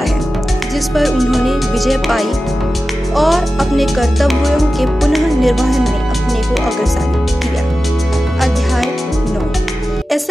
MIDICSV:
0, 0, Header, 1, 6, 480
1, 0, Start_track
1, 0, Tempo, 566038
1, 50, Time_signature, 4, 2, 24, 8
1, 8495, End_track
2, 0, Start_track
2, 0, Title_t, "Analog synth pad"
2, 0, Program_c, 0, 89
2, 53, Note_on_c, 0, 78, 78
2, 53, Note_on_c, 0, 87, 90
2, 56, Note_on_c, 0, 68, 84
2, 1952, Note_off_c, 0, 78, 0
2, 1952, Note_off_c, 0, 87, 0
2, 1954, Note_off_c, 0, 68, 0
2, 1969, Note_on_c, 0, 88, 100
2, 1971, Note_on_c, 0, 57, 83
2, 1971, Note_on_c, 0, 80, 80
2, 3870, Note_off_c, 0, 88, 0
2, 3871, Note_off_c, 0, 57, 0
2, 3871, Note_off_c, 0, 80, 0
2, 3885, Note_on_c, 0, 68, 88
2, 3885, Note_on_c, 0, 78, 84
2, 3885, Note_on_c, 0, 83, 92
2, 5788, Note_off_c, 0, 68, 0
2, 5788, Note_off_c, 0, 78, 0
2, 5789, Note_off_c, 0, 83, 0
2, 5808, Note_on_c, 0, 71, 88
2, 5808, Note_on_c, 0, 85, 101
2, 5809, Note_on_c, 0, 76, 80
2, 7710, Note_off_c, 0, 71, 0
2, 7710, Note_off_c, 0, 76, 0
2, 7710, Note_off_c, 0, 85, 0
2, 7731, Note_on_c, 0, 68, 85
2, 7732, Note_on_c, 0, 78, 79
2, 7733, Note_on_c, 0, 87, 95
2, 8495, Note_off_c, 0, 68, 0
2, 8495, Note_off_c, 0, 78, 0
2, 8495, Note_off_c, 0, 87, 0
2, 8495, End_track
3, 0, Start_track
3, 0, Title_t, "Synth pluck"
3, 0, Program_c, 1, 84
3, 51, Note_on_c, 1, 63, 82
3, 166, Note_off_c, 1, 63, 0
3, 291, Note_on_c, 1, 64, 103
3, 356, Note_off_c, 1, 64, 0
3, 412, Note_on_c, 1, 66, 78
3, 519, Note_off_c, 1, 66, 0
3, 652, Note_on_c, 1, 68, 74
3, 716, Note_off_c, 1, 68, 0
3, 891, Note_on_c, 1, 63, 76
3, 955, Note_off_c, 1, 63, 0
3, 1132, Note_on_c, 1, 64, 79
3, 1245, Note_off_c, 1, 64, 0
3, 1251, Note_on_c, 1, 66, 105
3, 1316, Note_off_c, 1, 66, 0
3, 1492, Note_on_c, 1, 68, 86
3, 1600, Note_off_c, 1, 68, 0
3, 1729, Note_on_c, 1, 63, 100
3, 1844, Note_off_c, 1, 63, 0
3, 1969, Note_on_c, 1, 64, 80
3, 2084, Note_off_c, 1, 64, 0
3, 2209, Note_on_c, 1, 66, 99
3, 2275, Note_off_c, 1, 66, 0
3, 2329, Note_on_c, 1, 68, 80
3, 2437, Note_off_c, 1, 68, 0
3, 2569, Note_on_c, 1, 69, 78
3, 2634, Note_off_c, 1, 69, 0
3, 2808, Note_on_c, 1, 64, 75
3, 2874, Note_off_c, 1, 64, 0
3, 3049, Note_on_c, 1, 66, 77
3, 3163, Note_off_c, 1, 66, 0
3, 3170, Note_on_c, 1, 68, 97
3, 3235, Note_off_c, 1, 68, 0
3, 3410, Note_on_c, 1, 69, 86
3, 3519, Note_off_c, 1, 69, 0
3, 3649, Note_on_c, 1, 64, 100
3, 3764, Note_off_c, 1, 64, 0
3, 3891, Note_on_c, 1, 63, 79
3, 4005, Note_off_c, 1, 63, 0
3, 4130, Note_on_c, 1, 66, 102
3, 4195, Note_off_c, 1, 66, 0
3, 4250, Note_on_c, 1, 68, 74
3, 4358, Note_off_c, 1, 68, 0
3, 4489, Note_on_c, 1, 71, 76
3, 4555, Note_off_c, 1, 71, 0
3, 4732, Note_on_c, 1, 63, 76
3, 4796, Note_off_c, 1, 63, 0
3, 4970, Note_on_c, 1, 66, 72
3, 5084, Note_off_c, 1, 66, 0
3, 5091, Note_on_c, 1, 68, 101
3, 5156, Note_off_c, 1, 68, 0
3, 5332, Note_on_c, 1, 71, 85
3, 5440, Note_off_c, 1, 71, 0
3, 5572, Note_on_c, 1, 63, 99
3, 5686, Note_off_c, 1, 63, 0
3, 5813, Note_on_c, 1, 64, 83
3, 5926, Note_off_c, 1, 64, 0
3, 6053, Note_on_c, 1, 68, 107
3, 6117, Note_off_c, 1, 68, 0
3, 6173, Note_on_c, 1, 71, 76
3, 6279, Note_off_c, 1, 71, 0
3, 6412, Note_on_c, 1, 73, 74
3, 6476, Note_off_c, 1, 73, 0
3, 6654, Note_on_c, 1, 64, 72
3, 6717, Note_off_c, 1, 64, 0
3, 6894, Note_on_c, 1, 68, 76
3, 7006, Note_off_c, 1, 68, 0
3, 7011, Note_on_c, 1, 71, 100
3, 7076, Note_off_c, 1, 71, 0
3, 7251, Note_on_c, 1, 73, 88
3, 7359, Note_off_c, 1, 73, 0
3, 7490, Note_on_c, 1, 64, 96
3, 7605, Note_off_c, 1, 64, 0
3, 7731, Note_on_c, 1, 63, 83
3, 7845, Note_off_c, 1, 63, 0
3, 7969, Note_on_c, 1, 64, 106
3, 8035, Note_off_c, 1, 64, 0
3, 8090, Note_on_c, 1, 66, 75
3, 8198, Note_off_c, 1, 66, 0
3, 8330, Note_on_c, 1, 68, 77
3, 8395, Note_off_c, 1, 68, 0
3, 8495, End_track
4, 0, Start_track
4, 0, Title_t, "Tine electric piano"
4, 0, Program_c, 2, 4
4, 0, Control_c, 2, 64, 127
4, 21, Note_on_c, 2, 54, 85
4, 42, Note_on_c, 2, 63, 75
4, 62, Control_c, 2, 64, 0
4, 64, Note_on_c, 2, 64, 81
4, 84, Note_on_c, 2, 68, 95
4, 191, Control_c, 2, 64, 127
4, 1687, Note_off_c, 2, 54, 0
4, 1698, Note_off_c, 2, 63, 0
4, 1708, Note_off_c, 2, 64, 0
4, 1716, Note_on_c, 2, 54, 91
4, 1719, Note_off_c, 2, 68, 0
4, 1725, Note_on_c, 2, 63, 86
4, 1738, Note_on_c, 2, 64, 87
4, 1746, Note_on_c, 2, 68, 103
4, 1928, Note_off_c, 2, 54, 0
4, 1938, Note_on_c, 2, 54, 82
4, 1939, Note_off_c, 2, 63, 0
4, 1945, Note_off_c, 2, 64, 0
4, 1949, Note_off_c, 2, 68, 0
4, 1960, Note_on_c, 2, 57, 84
4, 1982, Control_c, 2, 64, 0
4, 1982, Note_on_c, 2, 64, 77
4, 2002, Note_on_c, 2, 68, 99
4, 2124, Control_c, 2, 64, 127
4, 3605, Note_off_c, 2, 54, 0
4, 3616, Note_off_c, 2, 57, 0
4, 3627, Note_off_c, 2, 64, 0
4, 3630, Note_on_c, 2, 54, 93
4, 3637, Note_off_c, 2, 68, 0
4, 3640, Note_on_c, 2, 57, 83
4, 3651, Note_on_c, 2, 64, 91
4, 3662, Note_on_c, 2, 68, 104
4, 3845, Note_off_c, 2, 54, 0
4, 3855, Note_on_c, 2, 54, 82
4, 3857, Note_off_c, 2, 57, 0
4, 3862, Note_off_c, 2, 64, 0
4, 3868, Note_off_c, 2, 68, 0
4, 3876, Note_on_c, 2, 59, 82
4, 3897, Note_on_c, 2, 63, 78
4, 3902, Control_c, 2, 64, 0
4, 3919, Note_on_c, 2, 68, 99
4, 4058, Control_c, 2, 64, 127
4, 5524, Note_off_c, 2, 54, 0
4, 5535, Note_off_c, 2, 59, 0
4, 5545, Note_off_c, 2, 63, 0
4, 5553, Note_on_c, 2, 54, 102
4, 5556, Note_off_c, 2, 68, 0
4, 5565, Note_on_c, 2, 59, 85
4, 5574, Note_on_c, 2, 63, 83
4, 5586, Note_on_c, 2, 68, 108
4, 5773, Note_off_c, 2, 54, 0
4, 5777, Note_on_c, 2, 52, 87
4, 5779, Note_off_c, 2, 59, 0
4, 5784, Note_off_c, 2, 63, 0
4, 5789, Note_off_c, 2, 68, 0
4, 5798, Note_on_c, 2, 59, 77
4, 5819, Note_on_c, 2, 61, 84
4, 5820, Control_c, 2, 64, 0
4, 5841, Note_on_c, 2, 68, 98
4, 5975, Control_c, 2, 64, 127
4, 7445, Note_off_c, 2, 52, 0
4, 7456, Note_off_c, 2, 59, 0
4, 7466, Note_off_c, 2, 61, 0
4, 7474, Note_on_c, 2, 52, 95
4, 7477, Note_off_c, 2, 68, 0
4, 7484, Note_on_c, 2, 59, 83
4, 7495, Note_on_c, 2, 61, 83
4, 7505, Note_on_c, 2, 66, 98
4, 7694, Note_off_c, 2, 52, 0
4, 7698, Note_on_c, 2, 54, 87
4, 7699, Note_off_c, 2, 59, 0
4, 7704, Note_off_c, 2, 61, 0
4, 7709, Note_off_c, 2, 66, 0
4, 7719, Note_on_c, 2, 63, 78
4, 7740, Control_c, 2, 64, 0
4, 7741, Note_on_c, 2, 64, 79
4, 7761, Note_on_c, 2, 68, 90
4, 7865, Control_c, 2, 64, 127
4, 8495, Note_off_c, 2, 54, 0
4, 8495, Note_off_c, 2, 63, 0
4, 8495, Note_off_c, 2, 64, 0
4, 8495, Note_off_c, 2, 68, 0
4, 8495, End_track
5, 0, Start_track
5, 0, Title_t, "Analog synth bass"
5, 0, Program_c, 3, 38
5, 53, Note_on_c, 3, 28, 104
5, 1807, Note_off_c, 3, 28, 0
5, 1970, Note_on_c, 3, 30, 97
5, 3365, Note_off_c, 3, 30, 0
5, 3408, Note_on_c, 3, 37, 105
5, 3844, Note_off_c, 3, 37, 0
5, 3889, Note_on_c, 3, 32, 100
5, 5644, Note_off_c, 3, 32, 0
5, 5812, Note_on_c, 3, 37, 93
5, 7010, Note_on_c, 3, 40, 82
5, 7023, Note_off_c, 3, 37, 0
5, 7130, Note_on_c, 3, 37, 94
5, 7143, Note_off_c, 3, 40, 0
5, 7445, Note_off_c, 3, 37, 0
5, 7732, Note_on_c, 3, 28, 100
5, 8495, Note_off_c, 3, 28, 0
5, 8495, End_track
6, 0, Start_track
6, 0, Title_t, "Drums"
6, 53, Note_on_c, 9, 36, 117
6, 56, Note_on_c, 9, 69, 53
6, 138, Note_off_c, 9, 36, 0
6, 141, Note_off_c, 9, 69, 0
6, 168, Note_on_c, 9, 63, 85
6, 177, Note_on_c, 9, 69, 33
6, 252, Note_off_c, 9, 63, 0
6, 262, Note_off_c, 9, 69, 0
6, 293, Note_on_c, 9, 64, 100
6, 378, Note_off_c, 9, 64, 0
6, 410, Note_on_c, 9, 42, 55
6, 410, Note_on_c, 9, 77, 56
6, 413, Note_on_c, 9, 36, 100
6, 416, Note_on_c, 9, 69, 67
6, 495, Note_off_c, 9, 42, 0
6, 495, Note_off_c, 9, 77, 0
6, 498, Note_off_c, 9, 36, 0
6, 501, Note_off_c, 9, 69, 0
6, 529, Note_on_c, 9, 26, 80
6, 534, Note_on_c, 9, 69, 53
6, 613, Note_off_c, 9, 26, 0
6, 619, Note_off_c, 9, 69, 0
6, 657, Note_on_c, 9, 69, 32
6, 742, Note_off_c, 9, 69, 0
6, 772, Note_on_c, 9, 63, 59
6, 857, Note_off_c, 9, 63, 0
6, 892, Note_on_c, 9, 42, 59
6, 897, Note_on_c, 9, 69, 63
6, 976, Note_off_c, 9, 42, 0
6, 982, Note_off_c, 9, 69, 0
6, 1017, Note_on_c, 9, 69, 57
6, 1102, Note_off_c, 9, 69, 0
6, 1131, Note_on_c, 9, 42, 44
6, 1131, Note_on_c, 9, 64, 98
6, 1137, Note_on_c, 9, 69, 32
6, 1215, Note_off_c, 9, 64, 0
6, 1216, Note_off_c, 9, 42, 0
6, 1222, Note_off_c, 9, 69, 0
6, 1371, Note_on_c, 9, 42, 60
6, 1374, Note_on_c, 9, 63, 83
6, 1377, Note_on_c, 9, 69, 69
6, 1456, Note_off_c, 9, 42, 0
6, 1459, Note_off_c, 9, 63, 0
6, 1462, Note_off_c, 9, 69, 0
6, 1498, Note_on_c, 9, 69, 53
6, 1583, Note_off_c, 9, 69, 0
6, 1613, Note_on_c, 9, 42, 47
6, 1619, Note_on_c, 9, 69, 33
6, 1698, Note_off_c, 9, 42, 0
6, 1704, Note_off_c, 9, 69, 0
6, 1732, Note_on_c, 9, 26, 84
6, 1817, Note_off_c, 9, 26, 0
6, 1852, Note_on_c, 9, 42, 56
6, 1857, Note_on_c, 9, 69, 62
6, 1936, Note_off_c, 9, 42, 0
6, 1942, Note_off_c, 9, 69, 0
6, 1971, Note_on_c, 9, 36, 117
6, 1978, Note_on_c, 9, 69, 57
6, 2056, Note_off_c, 9, 36, 0
6, 2062, Note_off_c, 9, 69, 0
6, 2090, Note_on_c, 9, 63, 96
6, 2100, Note_on_c, 9, 69, 35
6, 2175, Note_off_c, 9, 63, 0
6, 2184, Note_off_c, 9, 69, 0
6, 2209, Note_on_c, 9, 64, 100
6, 2294, Note_off_c, 9, 64, 0
6, 2332, Note_on_c, 9, 36, 97
6, 2332, Note_on_c, 9, 42, 55
6, 2337, Note_on_c, 9, 69, 65
6, 2416, Note_off_c, 9, 42, 0
6, 2417, Note_off_c, 9, 36, 0
6, 2422, Note_off_c, 9, 69, 0
6, 2452, Note_on_c, 9, 26, 74
6, 2458, Note_on_c, 9, 69, 58
6, 2537, Note_off_c, 9, 26, 0
6, 2543, Note_off_c, 9, 69, 0
6, 2579, Note_on_c, 9, 69, 36
6, 2664, Note_off_c, 9, 69, 0
6, 2683, Note_on_c, 9, 63, 69
6, 2768, Note_off_c, 9, 63, 0
6, 2813, Note_on_c, 9, 42, 57
6, 2818, Note_on_c, 9, 69, 67
6, 2898, Note_off_c, 9, 42, 0
6, 2903, Note_off_c, 9, 69, 0
6, 2936, Note_on_c, 9, 69, 56
6, 3021, Note_off_c, 9, 69, 0
6, 3051, Note_on_c, 9, 42, 43
6, 3054, Note_on_c, 9, 64, 91
6, 3056, Note_on_c, 9, 69, 33
6, 3135, Note_off_c, 9, 42, 0
6, 3139, Note_off_c, 9, 64, 0
6, 3141, Note_off_c, 9, 69, 0
6, 3287, Note_on_c, 9, 63, 87
6, 3291, Note_on_c, 9, 42, 57
6, 3297, Note_on_c, 9, 69, 73
6, 3372, Note_off_c, 9, 63, 0
6, 3376, Note_off_c, 9, 42, 0
6, 3381, Note_off_c, 9, 69, 0
6, 3414, Note_on_c, 9, 69, 54
6, 3499, Note_off_c, 9, 69, 0
6, 3529, Note_on_c, 9, 42, 44
6, 3534, Note_on_c, 9, 69, 34
6, 3613, Note_off_c, 9, 42, 0
6, 3619, Note_off_c, 9, 69, 0
6, 3649, Note_on_c, 9, 26, 86
6, 3733, Note_off_c, 9, 26, 0
6, 3770, Note_on_c, 9, 42, 58
6, 3776, Note_on_c, 9, 69, 67
6, 3855, Note_off_c, 9, 42, 0
6, 3860, Note_off_c, 9, 69, 0
6, 3890, Note_on_c, 9, 36, 127
6, 3893, Note_on_c, 9, 69, 59
6, 3975, Note_off_c, 9, 36, 0
6, 3978, Note_off_c, 9, 69, 0
6, 4011, Note_on_c, 9, 63, 82
6, 4014, Note_on_c, 9, 69, 34
6, 4096, Note_off_c, 9, 63, 0
6, 4099, Note_off_c, 9, 69, 0
6, 4130, Note_on_c, 9, 64, 85
6, 4214, Note_off_c, 9, 64, 0
6, 4249, Note_on_c, 9, 42, 52
6, 4249, Note_on_c, 9, 77, 52
6, 4251, Note_on_c, 9, 36, 111
6, 4255, Note_on_c, 9, 69, 61
6, 4334, Note_off_c, 9, 42, 0
6, 4334, Note_off_c, 9, 77, 0
6, 4336, Note_off_c, 9, 36, 0
6, 4340, Note_off_c, 9, 69, 0
6, 4369, Note_on_c, 9, 26, 77
6, 4375, Note_on_c, 9, 69, 54
6, 4454, Note_off_c, 9, 26, 0
6, 4460, Note_off_c, 9, 69, 0
6, 4496, Note_on_c, 9, 69, 35
6, 4581, Note_off_c, 9, 69, 0
6, 4607, Note_on_c, 9, 63, 67
6, 4691, Note_off_c, 9, 63, 0
6, 4730, Note_on_c, 9, 42, 52
6, 4735, Note_on_c, 9, 69, 71
6, 4814, Note_off_c, 9, 42, 0
6, 4820, Note_off_c, 9, 69, 0
6, 4856, Note_on_c, 9, 69, 57
6, 4941, Note_off_c, 9, 69, 0
6, 4970, Note_on_c, 9, 42, 41
6, 4971, Note_on_c, 9, 64, 102
6, 4976, Note_on_c, 9, 69, 35
6, 5055, Note_off_c, 9, 42, 0
6, 5056, Note_off_c, 9, 64, 0
6, 5061, Note_off_c, 9, 69, 0
6, 5208, Note_on_c, 9, 63, 92
6, 5211, Note_on_c, 9, 42, 57
6, 5216, Note_on_c, 9, 69, 70
6, 5293, Note_off_c, 9, 63, 0
6, 5295, Note_off_c, 9, 42, 0
6, 5301, Note_off_c, 9, 69, 0
6, 5336, Note_on_c, 9, 69, 58
6, 5420, Note_off_c, 9, 69, 0
6, 5450, Note_on_c, 9, 42, 43
6, 5456, Note_on_c, 9, 69, 35
6, 5535, Note_off_c, 9, 42, 0
6, 5541, Note_off_c, 9, 69, 0
6, 5569, Note_on_c, 9, 26, 83
6, 5654, Note_off_c, 9, 26, 0
6, 5691, Note_on_c, 9, 42, 50
6, 5696, Note_on_c, 9, 69, 66
6, 5775, Note_off_c, 9, 42, 0
6, 5781, Note_off_c, 9, 69, 0
6, 5811, Note_on_c, 9, 36, 126
6, 5816, Note_on_c, 9, 69, 57
6, 5896, Note_off_c, 9, 36, 0
6, 5901, Note_off_c, 9, 69, 0
6, 5933, Note_on_c, 9, 63, 89
6, 5937, Note_on_c, 9, 69, 32
6, 6018, Note_off_c, 9, 63, 0
6, 6021, Note_off_c, 9, 69, 0
6, 6051, Note_on_c, 9, 64, 91
6, 6136, Note_off_c, 9, 64, 0
6, 6170, Note_on_c, 9, 42, 53
6, 6172, Note_on_c, 9, 36, 103
6, 6176, Note_on_c, 9, 69, 66
6, 6255, Note_off_c, 9, 42, 0
6, 6257, Note_off_c, 9, 36, 0
6, 6261, Note_off_c, 9, 69, 0
6, 6290, Note_on_c, 9, 26, 75
6, 6296, Note_on_c, 9, 69, 58
6, 6375, Note_off_c, 9, 26, 0
6, 6381, Note_off_c, 9, 69, 0
6, 6411, Note_on_c, 9, 42, 27
6, 6417, Note_on_c, 9, 69, 34
6, 6496, Note_off_c, 9, 42, 0
6, 6502, Note_off_c, 9, 69, 0
6, 6531, Note_on_c, 9, 63, 67
6, 6616, Note_off_c, 9, 63, 0
6, 6652, Note_on_c, 9, 42, 53
6, 6657, Note_on_c, 9, 69, 65
6, 6736, Note_off_c, 9, 42, 0
6, 6742, Note_off_c, 9, 69, 0
6, 6777, Note_on_c, 9, 69, 56
6, 6862, Note_off_c, 9, 69, 0
6, 6889, Note_on_c, 9, 64, 88
6, 6892, Note_on_c, 9, 42, 43
6, 6898, Note_on_c, 9, 69, 34
6, 6974, Note_off_c, 9, 64, 0
6, 6977, Note_off_c, 9, 42, 0
6, 6983, Note_off_c, 9, 69, 0
6, 7012, Note_on_c, 9, 64, 87
6, 7097, Note_off_c, 9, 64, 0
6, 7132, Note_on_c, 9, 42, 54
6, 7133, Note_on_c, 9, 63, 98
6, 7137, Note_on_c, 9, 69, 67
6, 7216, Note_off_c, 9, 42, 0
6, 7218, Note_off_c, 9, 63, 0
6, 7222, Note_off_c, 9, 69, 0
6, 7257, Note_on_c, 9, 69, 59
6, 7342, Note_off_c, 9, 69, 0
6, 7373, Note_on_c, 9, 42, 43
6, 7378, Note_on_c, 9, 69, 35
6, 7457, Note_off_c, 9, 42, 0
6, 7463, Note_off_c, 9, 69, 0
6, 7490, Note_on_c, 9, 26, 79
6, 7575, Note_off_c, 9, 26, 0
6, 7613, Note_on_c, 9, 42, 51
6, 7619, Note_on_c, 9, 69, 70
6, 7698, Note_off_c, 9, 42, 0
6, 7704, Note_off_c, 9, 69, 0
6, 7732, Note_on_c, 9, 36, 120
6, 7737, Note_on_c, 9, 69, 53
6, 7816, Note_off_c, 9, 36, 0
6, 7822, Note_off_c, 9, 69, 0
6, 7856, Note_on_c, 9, 63, 79
6, 7858, Note_on_c, 9, 69, 33
6, 7941, Note_off_c, 9, 63, 0
6, 7943, Note_off_c, 9, 69, 0
6, 7972, Note_on_c, 9, 64, 95
6, 8057, Note_off_c, 9, 64, 0
6, 8092, Note_on_c, 9, 36, 97
6, 8092, Note_on_c, 9, 42, 51
6, 8092, Note_on_c, 9, 77, 57
6, 8098, Note_on_c, 9, 69, 62
6, 8177, Note_off_c, 9, 36, 0
6, 8177, Note_off_c, 9, 42, 0
6, 8177, Note_off_c, 9, 77, 0
6, 8183, Note_off_c, 9, 69, 0
6, 8210, Note_on_c, 9, 26, 68
6, 8216, Note_on_c, 9, 69, 57
6, 8295, Note_off_c, 9, 26, 0
6, 8301, Note_off_c, 9, 69, 0
6, 8335, Note_on_c, 9, 69, 31
6, 8420, Note_off_c, 9, 69, 0
6, 8451, Note_on_c, 9, 63, 63
6, 8495, Note_off_c, 9, 63, 0
6, 8495, End_track
0, 0, End_of_file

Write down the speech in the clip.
है, जिस पर उन्होंने विजय पाई और अपने कर्तव्यों के पुनः निर्वहन में अपने को अग्रसारित किया। अध्याय नौ। एस